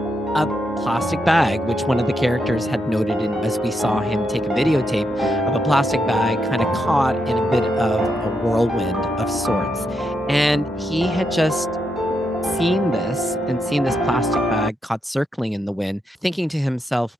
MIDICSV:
0, 0, Header, 1, 2, 480
1, 0, Start_track
1, 0, Tempo, 473186
1, 1007, Time_signature, 3, 2, 24, 8
1, 2930, Tempo, 465839
1, 8690, Tempo, 483092
1, 9170, Tempo, 516796
1, 11090, Tempo, 473560
1, 14797, End_track
2, 0, Start_track
2, 0, Title_t, "Grand piano"
2, 0, Program_c, 0, 0
2, 0, Control_c, 0, 64, 127
2, 0, Note_on_c, 0, 37, 64
2, 0, Note_on_c, 0, 44, 48
2, 0, Note_on_c, 0, 56, 51
2, 0, Note_on_c, 0, 61, 50
2, 0, Note_on_c, 0, 68, 54
2, 0, Note_on_c, 0, 77, 58
2, 0, Note_on_c, 0, 80, 76
2, 53, Note_on_c, 0, 65, 49
2, 125, Note_off_c, 0, 61, 0
2, 175, Note_on_c, 0, 61, 49
2, 245, Note_off_c, 0, 65, 0
2, 246, Note_off_c, 0, 68, 0
2, 247, Note_off_c, 0, 77, 0
2, 272, Note_on_c, 0, 82, 74
2, 281, Note_off_c, 0, 80, 0
2, 281, Note_on_c, 0, 70, 55
2, 294, Note_off_c, 0, 56, 0
2, 294, Note_on_c, 0, 56, 50
2, 365, Note_off_c, 0, 61, 0
2, 417, Note_off_c, 0, 44, 0
2, 417, Note_on_c, 0, 44, 48
2, 484, Note_off_c, 0, 56, 0
2, 507, Note_on_c, 0, 84, 77
2, 508, Note_off_c, 0, 70, 0
2, 520, Note_off_c, 0, 82, 0
2, 520, Note_on_c, 0, 72, 58
2, 531, Note_on_c, 0, 56, 47
2, 605, Note_off_c, 0, 44, 0
2, 659, Note_on_c, 0, 61, 57
2, 721, Note_off_c, 0, 56, 0
2, 775, Note_on_c, 0, 65, 53
2, 845, Note_off_c, 0, 61, 0
2, 895, Note_on_c, 0, 61, 49
2, 963, Note_off_c, 0, 65, 0
2, 969, Note_off_c, 0, 37, 0
2, 969, Note_off_c, 0, 72, 0
2, 989, Note_on_c, 0, 85, 85
2, 996, Note_off_c, 0, 84, 0
2, 1002, Note_on_c, 0, 73, 61
2, 1002, Note_on_c, 0, 80, 62
2, 1011, Note_off_c, 0, 61, 0
2, 1012, Note_on_c, 0, 41, 70
2, 1025, Control_c, 0, 64, 0
2, 1132, Note_on_c, 0, 53, 54
2, 1220, Control_c, 0, 64, 127
2, 1247, Note_on_c, 0, 56, 52
2, 1322, Note_off_c, 0, 53, 0
2, 1371, Note_on_c, 0, 61, 56
2, 1441, Note_off_c, 0, 56, 0
2, 1490, Note_on_c, 0, 65, 54
2, 1564, Note_off_c, 0, 61, 0
2, 1611, Note_on_c, 0, 61, 48
2, 1685, Note_off_c, 0, 65, 0
2, 1690, Note_off_c, 0, 80, 0
2, 1691, Note_off_c, 0, 73, 0
2, 1706, Note_on_c, 0, 80, 74
2, 1719, Note_on_c, 0, 68, 58
2, 1725, Note_off_c, 0, 85, 0
2, 1732, Note_on_c, 0, 56, 51
2, 1807, Note_off_c, 0, 61, 0
2, 1859, Note_on_c, 0, 53, 50
2, 1929, Note_off_c, 0, 56, 0
2, 1953, Note_off_c, 0, 68, 0
2, 1956, Note_on_c, 0, 77, 73
2, 1964, Note_off_c, 0, 80, 0
2, 1966, Note_on_c, 0, 65, 53
2, 1966, Note_on_c, 0, 73, 51
2, 1978, Note_on_c, 0, 56, 52
2, 2052, Note_off_c, 0, 53, 0
2, 2100, Note_on_c, 0, 61, 50
2, 2170, Note_off_c, 0, 56, 0
2, 2203, Note_off_c, 0, 65, 0
2, 2218, Note_on_c, 0, 65, 60
2, 2290, Note_off_c, 0, 61, 0
2, 2333, Note_on_c, 0, 61, 47
2, 2408, Note_off_c, 0, 65, 0
2, 2415, Note_off_c, 0, 73, 0
2, 2417, Note_off_c, 0, 41, 0
2, 2433, Note_on_c, 0, 75, 80
2, 2442, Note_on_c, 0, 63, 55
2, 2444, Note_off_c, 0, 77, 0
2, 2445, Note_on_c, 0, 72, 54
2, 2453, Note_off_c, 0, 61, 0
2, 2454, Note_on_c, 0, 44, 73
2, 2471, Control_c, 0, 64, 0
2, 2577, Note_on_c, 0, 51, 56
2, 2616, Control_c, 0, 64, 127
2, 2695, Note_on_c, 0, 56, 55
2, 2766, Note_off_c, 0, 51, 0
2, 2810, Note_on_c, 0, 60, 60
2, 2884, Note_off_c, 0, 56, 0
2, 2918, Note_off_c, 0, 63, 0
2, 2933, Note_on_c, 0, 63, 53
2, 3002, Note_off_c, 0, 60, 0
2, 3051, Note_on_c, 0, 60, 54
2, 3125, Note_off_c, 0, 63, 0
2, 3126, Note_off_c, 0, 72, 0
2, 3146, Note_on_c, 0, 77, 80
2, 3157, Note_on_c, 0, 65, 61
2, 3161, Note_off_c, 0, 75, 0
2, 3166, Note_on_c, 0, 56, 61
2, 3244, Note_off_c, 0, 60, 0
2, 3290, Note_on_c, 0, 51, 55
2, 3362, Note_off_c, 0, 56, 0
2, 3382, Note_on_c, 0, 78, 78
2, 3388, Note_off_c, 0, 65, 0
2, 3397, Note_on_c, 0, 66, 59
2, 3400, Note_off_c, 0, 77, 0
2, 3409, Note_on_c, 0, 56, 53
2, 3484, Note_off_c, 0, 51, 0
2, 3535, Note_on_c, 0, 60, 61
2, 3602, Note_off_c, 0, 56, 0
2, 3651, Note_on_c, 0, 63, 62
2, 3724, Note_off_c, 0, 60, 0
2, 3771, Note_on_c, 0, 60, 55
2, 3841, Note_off_c, 0, 63, 0
2, 3846, Note_off_c, 0, 66, 0
2, 3847, Note_off_c, 0, 44, 0
2, 3864, Note_on_c, 0, 80, 89
2, 3873, Note_off_c, 0, 78, 0
2, 3877, Note_on_c, 0, 68, 67
2, 3877, Note_on_c, 0, 75, 65
2, 3889, Note_off_c, 0, 60, 0
2, 3890, Note_on_c, 0, 36, 72
2, 3909, Control_c, 0, 64, 0
2, 4010, Note_on_c, 0, 48, 60
2, 4046, Control_c, 0, 64, 127
2, 4133, Note_on_c, 0, 56, 62
2, 4202, Note_off_c, 0, 48, 0
2, 4253, Note_on_c, 0, 60, 61
2, 4325, Note_off_c, 0, 56, 0
2, 4377, Note_on_c, 0, 63, 56
2, 4447, Note_off_c, 0, 60, 0
2, 4500, Note_on_c, 0, 60, 51
2, 4568, Note_off_c, 0, 68, 0
2, 4568, Note_off_c, 0, 75, 0
2, 4569, Note_off_c, 0, 63, 0
2, 4593, Note_on_c, 0, 77, 80
2, 4603, Note_off_c, 0, 80, 0
2, 4604, Note_on_c, 0, 65, 58
2, 4618, Note_on_c, 0, 56, 66
2, 4691, Note_off_c, 0, 60, 0
2, 4737, Note_on_c, 0, 48, 62
2, 4809, Note_off_c, 0, 56, 0
2, 4833, Note_off_c, 0, 65, 0
2, 4841, Note_on_c, 0, 75, 70
2, 4844, Note_off_c, 0, 77, 0
2, 4850, Note_on_c, 0, 63, 58
2, 4850, Note_on_c, 0, 72, 57
2, 4863, Note_on_c, 0, 56, 57
2, 4928, Note_off_c, 0, 48, 0
2, 4985, Note_on_c, 0, 60, 68
2, 5049, Note_off_c, 0, 56, 0
2, 5090, Note_off_c, 0, 63, 0
2, 5105, Note_on_c, 0, 63, 65
2, 5169, Note_off_c, 0, 60, 0
2, 5216, Note_on_c, 0, 60, 62
2, 5288, Note_off_c, 0, 63, 0
2, 5289, Note_off_c, 0, 36, 0
2, 5293, Note_off_c, 0, 72, 0
2, 5304, Note_on_c, 0, 79, 97
2, 5317, Note_on_c, 0, 67, 76
2, 5317, Note_on_c, 0, 76, 72
2, 5322, Note_off_c, 0, 75, 0
2, 5330, Note_on_c, 0, 43, 82
2, 5332, Note_off_c, 0, 60, 0
2, 5349, Control_c, 0, 64, 0
2, 5452, Note_on_c, 0, 55, 60
2, 5485, Control_c, 0, 64, 127
2, 5573, Note_on_c, 0, 58, 67
2, 5644, Note_off_c, 0, 55, 0
2, 5694, Note_on_c, 0, 60, 68
2, 5765, Note_off_c, 0, 58, 0
2, 5816, Note_on_c, 0, 64, 67
2, 5886, Note_off_c, 0, 60, 0
2, 5934, Note_on_c, 0, 60, 67
2, 6005, Note_off_c, 0, 67, 0
2, 6005, Note_off_c, 0, 76, 0
2, 6006, Note_off_c, 0, 64, 0
2, 6034, Note_on_c, 0, 81, 101
2, 6040, Note_off_c, 0, 79, 0
2, 6047, Note_on_c, 0, 69, 71
2, 6056, Note_on_c, 0, 58, 65
2, 6125, Note_off_c, 0, 60, 0
2, 6176, Note_on_c, 0, 55, 66
2, 6246, Note_off_c, 0, 58, 0
2, 6265, Note_on_c, 0, 82, 95
2, 6271, Note_off_c, 0, 69, 0
2, 6275, Note_on_c, 0, 70, 71
2, 6276, Note_on_c, 0, 79, 73
2, 6282, Note_off_c, 0, 81, 0
2, 6289, Note_on_c, 0, 58, 60
2, 6365, Note_off_c, 0, 55, 0
2, 6407, Note_on_c, 0, 60, 72
2, 6480, Note_off_c, 0, 58, 0
2, 6523, Note_on_c, 0, 64, 74
2, 6598, Note_off_c, 0, 60, 0
2, 6647, Note_on_c, 0, 60, 59
2, 6717, Note_off_c, 0, 64, 0
2, 6725, Note_off_c, 0, 70, 0
2, 6726, Note_off_c, 0, 43, 0
2, 6726, Note_off_c, 0, 79, 0
2, 6738, Note_on_c, 0, 84, 102
2, 6753, Note_on_c, 0, 81, 74
2, 6754, Note_off_c, 0, 82, 0
2, 6754, Note_on_c, 0, 72, 81
2, 6765, Note_on_c, 0, 41, 83
2, 6767, Note_off_c, 0, 60, 0
2, 6787, Control_c, 0, 64, 0
2, 6884, Note_on_c, 0, 48, 60
2, 6939, Control_c, 0, 64, 127
2, 7003, Note_on_c, 0, 57, 72
2, 7077, Note_off_c, 0, 48, 0
2, 7125, Note_on_c, 0, 60, 68
2, 7195, Note_off_c, 0, 57, 0
2, 7251, Note_on_c, 0, 65, 68
2, 7316, Note_off_c, 0, 60, 0
2, 7367, Note_on_c, 0, 60, 59
2, 7434, Note_off_c, 0, 72, 0
2, 7434, Note_off_c, 0, 81, 0
2, 7438, Note_off_c, 0, 65, 0
2, 7458, Note_on_c, 0, 81, 93
2, 7468, Note_off_c, 0, 84, 0
2, 7469, Note_on_c, 0, 69, 69
2, 7482, Note_on_c, 0, 57, 66
2, 7556, Note_off_c, 0, 60, 0
2, 7609, Note_on_c, 0, 48, 62
2, 7674, Note_off_c, 0, 57, 0
2, 7698, Note_off_c, 0, 69, 0
2, 7702, Note_on_c, 0, 77, 89
2, 7710, Note_off_c, 0, 81, 0
2, 7712, Note_on_c, 0, 72, 62
2, 7713, Note_on_c, 0, 65, 70
2, 7725, Note_on_c, 0, 57, 61
2, 7797, Note_off_c, 0, 48, 0
2, 7846, Note_on_c, 0, 60, 66
2, 7916, Note_off_c, 0, 57, 0
2, 7953, Note_off_c, 0, 65, 0
2, 7968, Note_on_c, 0, 65, 70
2, 8037, Note_off_c, 0, 60, 0
2, 8090, Note_on_c, 0, 60, 62
2, 8158, Note_off_c, 0, 65, 0
2, 8161, Note_off_c, 0, 41, 0
2, 8164, Note_off_c, 0, 72, 0
2, 8167, Note_off_c, 0, 77, 0
2, 8183, Note_on_c, 0, 77, 89
2, 8194, Note_on_c, 0, 65, 70
2, 8194, Note_on_c, 0, 74, 65
2, 8205, Note_on_c, 0, 34, 83
2, 8207, Note_off_c, 0, 60, 0
2, 8221, Control_c, 0, 64, 0
2, 8327, Note_on_c, 0, 41, 59
2, 8368, Control_c, 0, 64, 127
2, 8448, Note_on_c, 0, 58, 59
2, 8520, Note_off_c, 0, 41, 0
2, 8570, Note_on_c, 0, 62, 57
2, 8642, Note_off_c, 0, 58, 0
2, 8681, Note_off_c, 0, 65, 0
2, 8696, Note_on_c, 0, 65, 64
2, 8761, Note_off_c, 0, 62, 0
2, 8812, Note_on_c, 0, 62, 56
2, 8882, Note_off_c, 0, 74, 0
2, 8883, Note_off_c, 0, 65, 0
2, 8904, Note_on_c, 0, 79, 86
2, 8916, Note_on_c, 0, 67, 65
2, 8917, Note_off_c, 0, 77, 0
2, 8929, Note_on_c, 0, 58, 57
2, 9001, Note_off_c, 0, 62, 0
2, 9055, Note_on_c, 0, 41, 53
2, 9122, Note_off_c, 0, 58, 0
2, 9147, Note_off_c, 0, 67, 0
2, 9153, Note_on_c, 0, 86, 76
2, 9158, Note_off_c, 0, 79, 0
2, 9165, Note_on_c, 0, 82, 62
2, 9167, Note_on_c, 0, 74, 69
2, 9178, Note_on_c, 0, 58, 54
2, 9243, Note_off_c, 0, 41, 0
2, 9293, Note_on_c, 0, 62, 51
2, 9361, Note_off_c, 0, 58, 0
2, 9408, Note_on_c, 0, 65, 55
2, 9480, Note_off_c, 0, 62, 0
2, 9525, Note_on_c, 0, 62, 51
2, 9600, Note_off_c, 0, 65, 0
2, 9610, Note_off_c, 0, 34, 0
2, 9611, Note_off_c, 0, 82, 0
2, 9611, Note_off_c, 0, 86, 0
2, 9612, Note_off_c, 0, 74, 0
2, 9625, Note_on_c, 0, 86, 92
2, 9632, Note_on_c, 0, 74, 70
2, 9634, Note_on_c, 0, 81, 71
2, 9644, Note_on_c, 0, 36, 70
2, 9647, Note_off_c, 0, 62, 0
2, 9663, Control_c, 0, 64, 0
2, 9771, Note_on_c, 0, 48, 53
2, 9864, Control_c, 0, 64, 127
2, 9897, Note_on_c, 0, 57, 50
2, 9968, Note_off_c, 0, 48, 0
2, 10021, Note_on_c, 0, 60, 53
2, 10092, Note_off_c, 0, 57, 0
2, 10097, Note_off_c, 0, 74, 0
2, 10098, Note_off_c, 0, 81, 0
2, 10117, Note_on_c, 0, 84, 59
2, 10128, Note_off_c, 0, 86, 0
2, 10129, Note_on_c, 0, 81, 44
2, 10130, Note_on_c, 0, 72, 43
2, 10139, Note_on_c, 0, 65, 51
2, 10214, Note_off_c, 0, 60, 0
2, 10264, Note_on_c, 0, 69, 50
2, 10332, Note_off_c, 0, 65, 0
2, 10385, Note_on_c, 0, 65, 53
2, 10453, Note_off_c, 0, 69, 0
2, 10500, Note_on_c, 0, 60, 52
2, 10571, Note_off_c, 0, 65, 0
2, 10585, Note_off_c, 0, 36, 0
2, 10617, Note_off_c, 0, 60, 0
2, 10620, Note_on_c, 0, 36, 59
2, 10635, Control_c, 0, 64, 0
2, 10739, Note_on_c, 0, 43, 45
2, 10801, Control_c, 0, 64, 127
2, 10812, Note_off_c, 0, 72, 0
2, 10812, Note_off_c, 0, 81, 0
2, 10843, Note_off_c, 0, 84, 0
2, 10862, Note_on_c, 0, 55, 46
2, 10929, Note_off_c, 0, 43, 0
2, 10983, Note_on_c, 0, 60, 46
2, 11048, Note_off_c, 0, 55, 0
2, 11075, Note_on_c, 0, 77, 78
2, 11078, Note_off_c, 0, 36, 0
2, 11086, Note_on_c, 0, 29, 69
2, 11087, Note_on_c, 0, 65, 60
2, 11095, Note_off_c, 0, 60, 0
2, 11097, Note_on_c, 0, 41, 68
2, 11108, Control_c, 0, 64, 0
2, 11219, Note_on_c, 0, 60, 56
2, 11275, Control_c, 0, 64, 127
2, 11331, Note_off_c, 0, 65, 0
2, 11346, Note_on_c, 0, 65, 55
2, 11413, Note_off_c, 0, 60, 0
2, 11465, Note_on_c, 0, 60, 55
2, 11536, Note_off_c, 0, 65, 0
2, 11564, Note_on_c, 0, 84, 87
2, 11572, Note_off_c, 0, 77, 0
2, 11577, Note_on_c, 0, 72, 62
2, 11588, Note_on_c, 0, 65, 58
2, 11655, Note_off_c, 0, 60, 0
2, 11704, Note_on_c, 0, 64, 42
2, 11776, Note_off_c, 0, 65, 0
2, 11821, Note_on_c, 0, 65, 58
2, 11822, Note_off_c, 0, 64, 0
2, 11940, Note_on_c, 0, 60, 57
2, 12012, Note_off_c, 0, 65, 0
2, 12024, Note_off_c, 0, 72, 0
2, 12033, Note_on_c, 0, 81, 81
2, 12046, Note_on_c, 0, 69, 65
2, 12052, Note_off_c, 0, 84, 0
2, 12056, Note_on_c, 0, 57, 59
2, 12132, Note_off_c, 0, 60, 0
2, 12177, Note_on_c, 0, 60, 56
2, 12252, Note_off_c, 0, 57, 0
2, 12299, Note_on_c, 0, 57, 57
2, 12374, Note_off_c, 0, 60, 0
2, 12422, Note_on_c, 0, 65, 55
2, 12496, Note_off_c, 0, 57, 0
2, 12503, Note_off_c, 0, 29, 0
2, 12505, Note_off_c, 0, 69, 0
2, 12509, Note_off_c, 0, 41, 0
2, 12519, Note_on_c, 0, 79, 84
2, 12533, Note_off_c, 0, 81, 0
2, 12534, Note_on_c, 0, 67, 66
2, 12543, Note_on_c, 0, 33, 79
2, 12546, Note_off_c, 0, 65, 0
2, 12567, Control_c, 0, 64, 0
2, 12670, Note_on_c, 0, 65, 66
2, 12723, Control_c, 0, 64, 127
2, 12789, Note_on_c, 0, 60, 68
2, 12862, Note_off_c, 0, 65, 0
2, 12907, Note_on_c, 0, 53, 60
2, 12982, Note_off_c, 0, 60, 0
2, 12990, Note_off_c, 0, 67, 0
2, 13012, Note_on_c, 0, 77, 75
2, 13016, Note_off_c, 0, 79, 0
2, 13023, Note_on_c, 0, 65, 52
2, 13101, Note_off_c, 0, 53, 0
2, 13153, Note_on_c, 0, 64, 51
2, 13261, Note_off_c, 0, 65, 0
2, 13273, Note_off_c, 0, 64, 0
2, 13276, Note_on_c, 0, 65, 71
2, 13392, Note_on_c, 0, 60, 68
2, 13467, Note_off_c, 0, 65, 0
2, 13516, Note_on_c, 0, 53, 67
2, 13585, Note_off_c, 0, 60, 0
2, 13638, Note_on_c, 0, 60, 72
2, 13706, Note_off_c, 0, 53, 0
2, 13743, Note_off_c, 0, 77, 0
2, 13754, Note_on_c, 0, 53, 64
2, 13826, Note_off_c, 0, 60, 0
2, 13876, Note_on_c, 0, 65, 70
2, 13942, Note_off_c, 0, 53, 0
2, 13945, Note_off_c, 0, 33, 0
2, 13965, Note_on_c, 0, 79, 100
2, 13981, Note_on_c, 0, 67, 78
2, 13990, Note_off_c, 0, 65, 0
2, 13990, Note_on_c, 0, 34, 88
2, 14008, Control_c, 0, 64, 0
2, 14107, Note_on_c, 0, 65, 88
2, 14164, Control_c, 0, 64, 127
2, 14230, Note_on_c, 0, 62, 74
2, 14291, Note_off_c, 0, 65, 0
2, 14345, Note_on_c, 0, 53, 74
2, 14411, Note_off_c, 0, 62, 0
2, 14416, Note_off_c, 0, 67, 0
2, 14440, Note_on_c, 0, 86, 113
2, 14441, Note_off_c, 0, 79, 0
2, 14452, Note_on_c, 0, 74, 84
2, 14465, Note_on_c, 0, 65, 78
2, 14527, Note_off_c, 0, 53, 0
2, 14578, Note_on_c, 0, 64, 60
2, 14647, Note_off_c, 0, 65, 0
2, 14692, Note_on_c, 0, 65, 71
2, 14693, Note_off_c, 0, 64, 0
2, 14797, Note_off_c, 0, 34, 0
2, 14797, Note_off_c, 0, 65, 0
2, 14797, Note_off_c, 0, 74, 0
2, 14797, Note_off_c, 0, 86, 0
2, 14797, End_track
0, 0, End_of_file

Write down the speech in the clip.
A plastic bag, which one of the characters had noted in as we saw him take a videotape of a plastic bag kind of caught in a bit of a whirlwind of sorts. And he had just seen this and seen this plastic bag caught circling in the wind, thinking to himself,